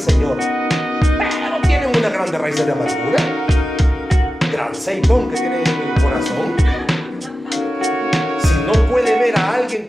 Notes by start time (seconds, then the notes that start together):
Already playing: A#4
0.04 B3 C#4
0.08 D#4 F#4 B4 D#5, kick, closed hi-hat
0.13 A#4
0.39 F#4, shaker
0.71 snare, closed hi-hat
1.02 D#4, kick, shaker
1.31 closed hi-hat
1.63 F#4, kick, shaker
1.94 snare, closed hi-hat
2.26 shaker
2.51 C#4 D#4
2.56 D#4 F#4 A#4 F5, closed hi-hat
2.60 A4
2.67 A#4
2.86 F#4, shaker
3.18 snare, closed hi-hat
3.48 D#4, kick, closed hi-hat, shaker
3.79 kick, closed hi-hat
4.10 F#4, kick, closed hi-hat, shaker
4.41 snare, closed hi-hat
4.74 shaker
4.99 B3 C#4
5.03 D#4 F#4 B4, kick, closed hi-hat
5.08 A#4
5.34 F#4, shaker
5.66 snare, closed hi-hat
5.95 D#4, kick, shaker
6.26 closed hi-hat
6.58 F#4, kick, shaker
6.89 snare, closed hi-hat
7.21 shaker
7.46 C#4 D#4 F#4 A#4 C#5
7.51 F#4 F5, closed hi-hat
7.55 A4
7.62 A#4
7.81 F#4, shaker
8.13 snare, closed hi-hat
8.44 D#4, kick, shaker
8.74 kick, closed hi-hat
9.05 F#4, shaker
9.36 snare, closed hi-hat
9.69 shaker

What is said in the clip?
Señor, pero tienen una grande raíz de amargura, gran seibón que tienen en el corazón. Si no puede ver a alguien